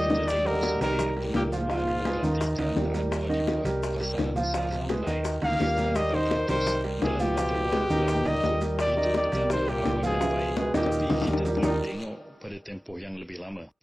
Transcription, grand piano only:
0.10 0.24 D#3 medium
0.10 0.24 D#4 medium
0.10 0.25 D#5 medium
0.45 0.74 G3 medium
0.45 0.75 G4 medium
0.45 0.75 D#5 medium
0.81 1.10 G3 medium
0.81 1.10 G4 medium
0.81 1.10 A#4 medium
1.16 1.45 G3 medium
1.16 1.46 G4 medium
1.16 1.46 A#4 medium
1.52 1.66 F3 medium
1.52 1.67 F4 medium
1.52 1.67 F5 medium
1.70 1.99 F3 medium
1.70 1.99 F4 medium
1.70 1.99 F5 medium
2.06 2.20 G#3 medium
2.06 2.20 G#4 medium
2.06 2.20 B4 medium
2.23 2.52 D#3 medium
2.23 2.52 D#4 medium
2.23 2.53 D#5 medium
2.58 2.73 D#3 medium
2.58 2.73 D#4 medium
2.58 2.73 D#5 medium
2.76 2.91 G3 medium
2.76 2.91 G4 medium
2.76 2.91 A#4 medium
2.94 3.23 G3 medium
2.94 3.23 G4 medium
2.94 3.23 A#4 medium
3.29 3.58 D#3 medium
3.29 3.58 D#4 medium
3.29 3.59 D#5 medium
3.65 3.94 G3 medium
3.65 3.94 G4 medium
3.65 3.94 A#4 medium
4.00 4.29 G3 medium
4.00 4.30 G4 medium
4.00 4.30 A#4 medium
4.36 4.50 F3 medium
4.36 4.50 F4 medium
4.36 4.51 F5 medium
4.53 4.83 F3 medium
4.53 4.83 F4 medium
4.53 4.83 F5 medium
4.89 5.04 G#3 medium
4.89 5.04 G#4 medium
4.89 5.04 B4 medium
5.06 5.35 D#3 medium
5.06 5.36 D#4 medium
5.06 5.36 D#5 medium
5.42 5.56 D#3 medium
5.42 5.57 D#4 medium
5.42 5.57 D#5 medium
5.59 5.74 G3 medium
5.59 5.74 G4 medium
5.59 5.75 A#4 medium
5.78 6.07 G3 medium
5.78 6.07 G4 medium
5.78 6.07 A#4 medium
6.13 6.42 D#3 medium
6.13 6.42 D#4 medium
6.13 6.42 D#5 medium
6.48 6.77 G3 medium
6.48 6.78 G4 medium
6.48 6.78 A#4 medium
6.84 7.13 G3 medium
6.84 7.13 G4 medium
6.84 7.13 A#4 medium
7.19 7.34 F3 medium
7.19 7.34 F4 medium
7.19 7.34 F5 medium
7.37 7.66 F3 medium
7.37 7.67 F4 medium
7.37 7.67 F5 medium
7.72 7.87 G#3 medium
7.72 7.87 G#4 medium
7.72 7.87 B4 medium
7.90 8.19 D#3 medium
7.90 8.20 D#4 medium
7.90 8.20 D#5 medium
8.26 8.40 D#3 medium
8.26 8.40 D#4 medium
8.26 8.41 D#5 medium
8.44 8.58 G3 medium
8.44 8.58 G4 medium
8.44 8.58 A#4 medium
8.62 8.91 G3 medium
8.62 8.91 G4 medium
8.62 8.91 A#4 medium
8.97 9.26 D#3 medium
8.97 9.26 D#4 medium
8.97 9.26 D#5 medium
9.32 9.61 G3 medium
9.32 9.61 G4 medium
9.32 9.61 A#4 medium
9.67 9.97 G3 medium
9.67 9.97 G4 medium
9.67 9.97 A#4 medium
10.03 10.17 F3 medium
10.03 10.18 F4 medium
10.03 10.18 F5 medium
10.21 10.50 F3 medium
10.21 10.50 F4 medium
10.21 10.50 F5 medium
10.56 10.71 G#3 medium
10.56 10.71 G#4 medium
10.56 10.71 B4 medium
10.74 11.03 D#3 medium
10.74 11.03 D#4 medium
10.74 11.03 D#5 medium
11.09 11.24 D#3 medium
11.09 11.24 D#4 medium
11.09 11.24 D#5 medium
11.27 11.42 G3 medium
11.27 11.42 G4 medium
11.27 11.42 A#4 medium
11.45 11.60 G3 medium
11.45 11.60 G4 medium
11.45 11.60 A#4 medium
11.62 11.79 D#3 medium
11.62 11.79 A#3 medium
11.62 11.79 D4 medium
11.62 11.79 D#4 medium
11.62 11.79 G4 medium
11.62 11.79 A#4 medium

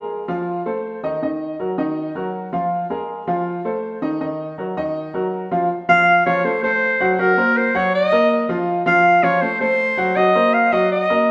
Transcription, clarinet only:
5.89 6.23 F5 loud
6.26 6.47 C#5 medium
6.45 6.63 C5 medium
6.63 7.13 C5 medium
7.13 7.21 C5 medium
7.20 7.59 A#4 medium
7.58 7.78 C5 medium
7.76 7.94 C#5 medium
7.95 8.46 D#5 medium
8.87 9.25 F5 loud
9.23 9.43 C#5 medium
9.41 9.60 C5 medium
9.60 10.18 C5 loud
10.16 10.55 D#5 loud
10.54 10.74 F5 medium
10.72 10.91 D#5 medium
10.92 11.31 D#5 medium

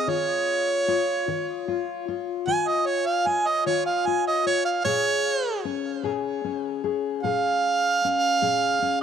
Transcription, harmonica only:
0.00 0.10 D#5 medium
0.09 1.63 C#5 medium
2.47 2.69 G#5 loud
2.68 2.88 D#5 medium
2.86 3.07 C#5 medium
3.06 3.28 F5 medium
3.27 3.48 G#5 medium
3.46 3.65 D#5 medium
3.66 3.84 C#5 medium
3.86 4.07 F5 medium
4.06 4.24 G#5 loud
4.27 4.45 D#5 medium
4.47 4.64 C#5 loud
4.65 4.83 F5 medium
4.85 5.62 C#5 loud
7.23 8.97 F5 loud

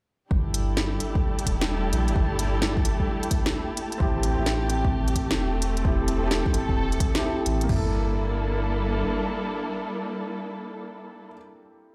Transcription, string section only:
0.31 3.97 G3 medium
0.31 3.97 D4 medium
0.31 3.97 E4 medium
0.31 3.97 G4 medium
0.31 3.97 A4 medium
4.00 7.66 A3 medium
4.00 7.66 C4 medium
4.00 5.83 G4 medium
5.85 7.68 A4 medium
7.69 11.30 G3 medium
7.69 11.30 A#3 medium
7.69 11.31 D4 medium
7.69 11.31 E4 medium
7.69 11.30 A4 medium

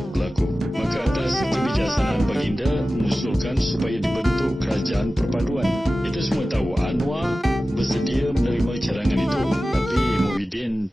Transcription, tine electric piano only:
0.00 0.31 D3 medium
0.00 0.31 G3 medium
0.00 0.31 C4 medium
0.00 0.31 F4 medium
0.00 0.31 C5 medium
0.38 0.96 D3 medium
0.38 0.96 G3 medium
0.38 0.97 C4 medium
0.38 0.97 F4 medium
0.38 0.96 A4 medium
1.06 1.45 D3 medium
1.06 1.45 G3 medium
1.06 1.45 C4 medium
1.06 1.45 F4 medium
1.06 1.45 C5 medium
1.50 1.90 D3 medium
1.50 1.90 G3 medium
1.50 1.90 C4 medium
1.50 1.90 F4 medium
1.50 1.91 G4 medium
1.96 2.55 D3 medium
1.96 2.55 G3 medium
1.96 2.56 C4 medium
1.96 2.56 F4 medium
1.96 2.56 G4 medium
2.65 3.05 D3 medium
2.65 3.04 G3 medium
2.65 3.05 C4 medium
2.65 3.04 F4 medium
2.65 3.05 A4 loud
3.10 3.50 D3 medium
3.10 3.50 G3 medium
3.10 3.50 C4 medium
3.10 3.50 F4 medium
3.10 3.50 A4 medium
3.57 4.16 D3 medium
3.57 4.16 G3 medium
3.57 4.16 C4 medium
3.57 4.16 F4 medium
3.57 4.16 A4 medium
4.26 4.65 D3 medium
4.26 4.65 G3 medium
4.26 4.65 C4 medium
4.26 4.65 F4 medium
4.26 4.65 A4 medium
4.72 5.11 D3 medium
4.72 5.11 G3 medium
4.72 5.11 C4 medium
4.72 5.11 F4 medium
4.72 5.11 A4 medium
5.17 5.76 D3 medium
5.17 5.76 G3 medium
5.17 5.76 C4 medium
5.17 5.76 F4 medium
5.17 5.76 C5 medium
5.86 6.25 D3 medium
5.86 6.25 G3 medium
5.86 6.25 C4 medium
5.86 6.25 F4 medium
5.86 6.25 A4 medium
6.32 6.71 D3 medium
6.32 6.70 G3 medium
6.32 6.70 C4 medium
6.32 6.70 F4 medium
6.32 6.71 A4 medium
6.76 7.35 D3 medium
6.76 7.35 G3 medium
6.76 7.35 C4 medium
6.76 7.35 F4 medium
6.76 7.35 A4 medium
7.44 7.83 D3 medium
7.44 7.84 G3 medium
7.44 7.83 C4 medium
7.44 7.84 F4 medium
7.44 7.84 A4 medium
7.89 8.29 D3 medium
7.89 8.29 G3 medium
7.89 8.29 C4 medium
7.89 8.29 F4 medium
7.89 8.29 A4 medium
8.35 8.94 D3 medium
8.35 8.94 G3 medium
8.35 8.94 C4 medium
8.35 8.94 F4 medium
8.35 8.94 A#4 medium
9.04 9.44 D3 medium
9.04 9.43 G3 medium
9.04 9.43 C4 medium
9.04 9.44 F4 medium
9.04 9.44 A4 loud
9.49 9.89 D3 medium
9.49 9.89 G3 medium
9.49 9.89 C4 medium
9.49 9.89 F4 medium
9.49 9.89 A4 medium
9.96 10.38 D3 medium
9.96 10.38 G3 medium
9.96 10.38 A#3 medium
9.96 10.38 C4 medium
9.96 10.38 F4 medium

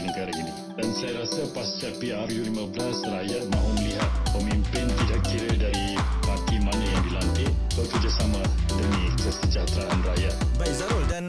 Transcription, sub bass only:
3.53 3.64 A1 loud
3.77 3.88 A1 medium
4.26 4.38 A1 medium
4.65 4.97 A1 loud
5.00 5.11 G2 medium
5.14 5.26 F#2 loud
5.25 5.36 G2 medium
5.49 5.61 A1 loud
5.74 5.85 A1 medium
6.23 6.34 A1 medium
6.48 6.69 G1 medium
6.72 7.23 A1 loud
7.22 7.42 E2 medium
7.46 7.57 E2 loud
7.71 7.82 E2 medium
8.20 8.31 E2 medium
8.58 8.91 E2 loud
8.94 9.05 D2 medium
9.07 9.20 B2 loud
9.18 9.29 D2 medium
9.43 9.54 E2 loud
9.67 9.79 E2 medium
10.17 10.28 E2 medium
11.04 11.12 E2 medium

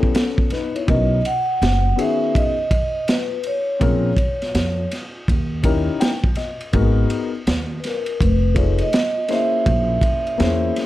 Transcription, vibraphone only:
0.89 1.23 D#5 medium
1.26 1.95 F#5 medium
2.00 2.37 E5 medium
2.36 3.11 D#5 medium
3.10 3.47 B4 medium
3.47 4.88 C#5 medium
7.80 7.84 B4 medium
7.86 8.23 A#4 medium
8.23 8.83 B4 medium
8.82 9.33 D#5 medium
9.33 10.74 E5 medium

